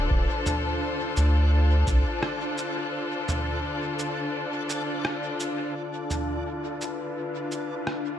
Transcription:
0.00 8.18 D3 medium
0.00 5.74 D4 medium
0.00 8.18 D4 medium
0.00 8.18 F4 medium
0.00 7.44 A4 medium
0.00 5.76 C5 medium
0.00 5.74 D5 medium
0.11 0.27 D1 loud
0.11 kick loud
0.46 mid tom medium
0.46 shaker medium
1.17 1.84 D2 medium
1.17 shaker soft
1.87 2.04 C2 loud
1.87 kick loud
1.87 shaker medium
2.23 cross-stick medium
2.58 shaker soft
3.29 mid tom medium
3.29 shaker medium
3.99 shaker medium
4.70 shaker medium
5.05 cross-stick medium
5.40 shaker medium
5.75 8.18 D4 medium
5.75 8.18 D5 medium
6.04 8.18 E4 medium
6.10 mid tom medium
6.10 shaker soft
6.75 8.18 B4 medium
6.81 shaker soft
7.52 shaker soft
7.87 cross-stick medium

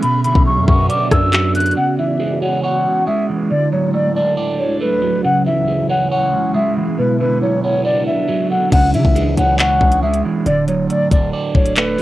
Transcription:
0.02 1.11 B2 medium
0.02 1.75 B3 medium
0.02 1.75 F#4 medium
0.02 1.75 D5 medium
0.02 0.21 B5 medium
0.02 closed hi-hat medium
0.24 1.33 D3 medium
0.24 0.43 B5 medium
0.24 closed hi-hat medium
0.35 0.58 B1 loud
0.35 kick loud
0.46 1.32 F#3 medium
0.46 0.64 C#6 medium
0.57 0.67 F#2 loud
0.68 0.89 F#2 loud
0.68 1.77 B3 medium
0.68 0.86 C#6 medium
0.68 kick medium
0.89 1.76 D4 medium
0.89 1.08 D6 loud
0.89 closed hi-hat medium
1.11 1.74 F#2 loud
1.11 1.52 E6 medium
1.11 kick medium
1.11 cross-stick loud
1.11 closed hi-hat medium
1.33 1.77 F#3 medium
1.33 clap loud
1.33 closed hi-hat medium
1.55 1.77 D3 medium
1.55 1.73 F#6 medium
1.55 closed hi-hat medium
1.60 closed hi-hat medium
1.66 closed hi-hat medium
1.71 closed hi-hat soft
1.76 3.49 C#3 medium
1.76 2.85 C#3 medium
1.76 3.49 G#3 medium
1.76 3.49 E4 medium
1.76 1.95 F#5 loud
1.98 3.07 E3 medium
1.98 2.39 E5 medium
2.20 3.06 G#3 medium
2.42 3.51 C#4 medium
2.42 2.60 F#5 medium
2.63 3.50 C#5 medium
2.63 3.04 F#5 medium
3.07 3.51 G#3 loud
3.07 3.25 E5 medium
3.29 3.51 E3 medium
3.50 5.23 D2 medium
3.50 5.23 A2 medium
3.50 4.59 D3 medium
3.50 5.23 F#3 medium
3.50 3.69 D5 medium
3.72 4.81 F#3 medium
3.72 3.91 C#5 medium
3.93 4.80 A3 medium
3.93 4.12 D5 medium
4.16 5.25 D4 medium
4.16 4.34 D5 medium
4.37 5.24 D5 medium
4.59 4.77 C#5 medium
4.81 5.24 A3 medium
4.81 5.22 B4 medium
5.02 5.24 F#3 medium
5.24 6.33 C#3 medium
5.24 6.97 C#3 medium
5.24 6.97 G#3 medium
5.24 6.97 E4 medium
5.24 5.43 F#5 loud
5.46 6.55 E3 medium
5.46 5.87 E5 medium
5.68 6.53 G#3 medium
5.89 6.98 C#4 medium
5.89 6.08 F#5 medium
6.11 6.98 C#5 medium
6.11 6.52 F#5 medium
6.54 6.98 G#3 loud
6.54 6.73 E5 medium
6.77 6.98 E3 medium
6.98 8.07 B2 medium
6.98 8.70 B2 medium
6.98 8.70 F#3 medium
6.98 8.70 D4 medium
6.98 7.17 B4 medium
7.20 8.29 D3 medium
7.20 7.38 B4 medium
7.42 8.27 F#3 medium
7.42 7.60 C#5 medium
7.63 8.72 B3 medium
7.63 7.82 C#5 medium
7.85 8.72 D4 medium
7.85 8.04 D5 medium
8.07 8.48 E5 medium
8.29 8.72 F#3 medium
8.51 8.72 D3 medium
8.51 8.69 F#5 medium
8.72 8.95 C#2 loud
8.72 9.81 C#3 medium
8.72 8.91 F#5 loud
8.72 kick loud
8.72 closed hi-hat medium
8.72 crash medium
8.94 9.04 C#3 loud
8.94 10.03 E3 medium
8.94 9.35 E5 medium
8.94 closed hi-hat medium
9.05 9.36 C#2 loud
9.05 kick medium
9.15 10.02 G#3 medium
9.15 closed hi-hat medium
9.37 9.79 C#2 loud
9.37 10.46 C#4 medium
9.37 9.56 F#5 medium
9.37 closed hi-hat medium
9.59 10.46 C#5 medium
9.59 10.00 F#5 medium
9.59 clap loud
9.59 closed hi-hat medium
9.81 10.23 C#2 loud
9.81 kick medium
9.92 closed hi-hat medium
10.03 10.46 G#3 loud
10.03 10.21 E5 medium
10.14 closed hi-hat medium
10.25 10.46 E3 medium
10.46 10.88 D1 loud
10.46 11.55 D3 medium
10.46 10.65 D5 loud
10.46 closed hi-hat medium
10.68 11.77 F#3 medium
10.68 10.86 C#5 medium
10.68 closed hi-hat medium
10.89 11.75 A3 medium
10.89 11.08 D5 loud
10.89 closed hi-hat medium
11.11 11.32 D1 loud
11.11 12.01 D4 loud
11.11 11.30 D5 medium
11.11 kick medium
11.11 closed hi-hat medium
11.33 12.01 D5 medium
11.55 11.97 D1 loud
11.55 11.73 C#5 medium
11.55 kick medium
11.65 closed hi-hat medium
11.76 12.01 A3 medium
11.76 12.01 B4 medium
11.76 clap loud
11.76 closed hi-hat medium
11.98 12.01 F#3 medium
11.98 open hi-hat medium

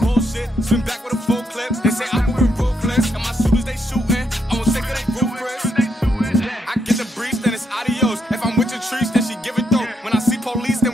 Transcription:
0.01 taiko high medium
0.16 taiko high medium
0.58 taiko high medium
0.72 taiko high medium
1.14 taiko high medium
1.28 taiko high medium
1.70 taiko high medium
1.85 taiko high medium
2.13 taiko high medium
2.27 taiko high soft
2.41 taiko high medium
2.84 taiko high medium
2.98 taiko high medium
3.40 taiko high medium
3.53 taiko high medium
3.95 taiko high soft
4.09 taiko high medium
4.52 taiko high soft
4.67 taiko high medium
5.08 taiko high soft
5.22 taiko high medium
5.64 taiko high medium
5.78 taiko high medium
6.07 taiko high soft
6.20 taiko high soft
6.34 taiko high medium
6.76 taiko high soft
6.90 taiko high medium
7.33 taiko high medium
7.46 taiko high medium
7.88 taiko high medium
8.02 taiko high medium
8.31 taiko high soft
8.44 taiko high medium
8.58 taiko high medium
9.01 taiko high medium
9.15 taiko high medium
9.58 taiko high medium
9.71 taiko high medium
10.13 taiko high medium
10.27 taiko high medium
10.55 taiko high medium
10.69 taiko high medium
10.83 taiko high medium

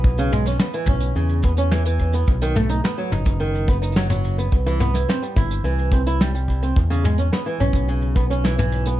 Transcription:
0.00 0.54 B1 medium
0.00 0.17 B3 medium
0.04 kick loud
0.04 shaker medium
0.18 0.31 C#3 loud
0.18 closed hi-hat medium
0.18 shaker soft
0.32 0.45 G#3 loud
0.32 mid tom medium
0.32 shaker medium
0.46 0.59 C#4 medium
0.46 snare soft
0.46 closed hi-hat medium
0.46 shaker medium
0.50 snare soft
0.55 snare soft
0.59 0.73 B3 medium
0.59 snare loud
0.59 shaker medium
0.68 snare soft
0.73 0.86 E3 medium
0.73 closed hi-hat soft
0.73 shaker soft
0.86 1.08 B1 medium
0.86 1.15 C#4 medium
0.86 kick loud
0.86 mid tom medium
0.86 shaker medium
1.00 closed hi-hat medium
1.00 shaker soft
1.15 2.22 E2 medium
1.15 1.42 C#3 medium
1.15 shaker medium
1.29 shaker soft
1.43 1.52 B3 medium
1.43 kick loud
1.43 shaker medium
1.57 1.71 C#4 medium
1.57 closed hi-hat medium
1.57 shaker medium
1.71 1.85 E3 medium
1.71 snare loud
1.71 shaker medium
1.85 2.13 E3 medium
1.85 closed hi-hat medium
1.85 shaker soft
1.99 kick medium
1.99 shaker medium
2.13 2.28 B3 medium
2.13 closed hi-hat medium
2.13 shaker soft
2.27 2.78 B1 loud
2.27 kick loud
2.27 shaker medium
2.41 2.55 D#3 medium
2.41 closed hi-hat medium
2.41 shaker medium
2.56 2.68 A3 loud
2.56 mid tom medium
2.56 shaker medium
2.69 2.82 D#4 medium
2.69 closed hi-hat medium
2.69 shaker medium
2.84 2.97 B3 medium
2.84 snare loud
2.84 shaker medium
2.98 3.11 F#3 medium
2.98 shaker soft
3.12 4.46 F#1 medium
3.12 3.39 D#4 medium
3.12 mid tom medium
3.12 shaker medium
3.25 kick loud
3.25 closed hi-hat medium
3.25 shaker soft
3.40 3.67 D#3 medium
3.40 shaker medium
3.55 shaker soft
3.68 3.76 B3 medium
3.68 kick loud
3.68 shaker medium
3.82 3.95 D#4 medium
3.82 closed hi-hat medium
3.82 shaker medium
3.92 closed hi-hat medium
3.96 4.09 F#3 medium
3.96 snare loud
3.96 shaker medium
4.01 closed hi-hat soft
4.10 4.37 F#3 medium
4.10 closed hi-hat medium
4.10 mid tom medium
4.10 shaker soft
4.25 shaker medium
4.38 4.52 B3 medium
4.38 closed hi-hat medium
4.38 shaker medium
4.52 5.03 C2 medium
4.52 kick loud
4.52 shaker medium
4.66 4.79 E3 loud
4.66 closed hi-hat medium
4.66 shaker soft
4.80 4.93 B3 loud
4.80 mid tom medium
4.80 shaker medium
4.94 5.07 E4 medium
4.94 snare soft
4.94 closed hi-hat medium
4.94 shaker medium
5.09 5.21 C4 medium
5.09 snare loud
5.09 shaker medium
5.22 5.35 G3 medium
5.22 closed hi-hat soft
5.22 shaker soft
5.36 5.57 G1 medium
5.36 5.63 E4 medium
5.36 kick loud
5.36 mid tom medium
5.36 shaker medium
5.51 closed hi-hat medium
5.51 shaker medium
5.63 6.70 C2 medium
5.63 5.91 E3 medium
5.63 shaker medium
5.79 shaker soft
5.92 6.01 C4 medium
5.92 kick loud
5.92 shaker medium
6.06 6.20 E4 medium
6.06 closed hi-hat medium
6.06 shaker medium
6.20 6.33 G3 medium
6.20 snare loud
6.20 shaker medium
6.34 6.61 G3 medium
6.34 closed hi-hat medium
6.34 shaker soft
6.48 kick medium
6.48 shaker medium
6.62 6.77 C4 medium
6.62 closed hi-hat medium
6.62 shaker medium
6.76 7.27 E2 medium
6.76 kick loud
6.76 shaker medium
6.90 7.03 C#3 loud
6.90 closed hi-hat medium
6.90 shaker soft
7.04 7.17 G#3 loud
7.04 mid tom medium
7.04 shaker medium
7.18 7.31 C#4 medium
7.18 closed hi-hat medium
7.18 shaker medium
7.33 7.45 B3 medium
7.33 snare medium
7.33 shaker medium
7.46 7.59 E3 medium
7.46 shaker soft
7.60 8.99 B1 medium
7.60 7.87 C#4 medium
7.60 mid tom medium
7.60 shaker medium
7.73 kick loud
7.73 closed hi-hat medium
7.73 shaker soft
7.88 8.15 C#3 medium
7.88 shaker medium
8.02 shaker soft
8.16 8.24 B3 medium
8.16 kick loud
8.16 shaker medium
8.30 8.44 C#4 medium
8.30 closed hi-hat medium
8.30 shaker medium
8.44 8.57 E3 medium
8.44 snare loud
8.44 shaker medium
8.58 8.85 E3 medium
8.58 closed hi-hat medium
8.58 mid tom medium
8.58 shaker soft
8.72 shaker medium
8.86 8.99 B3 medium
8.86 closed hi-hat medium
8.86 shaker soft

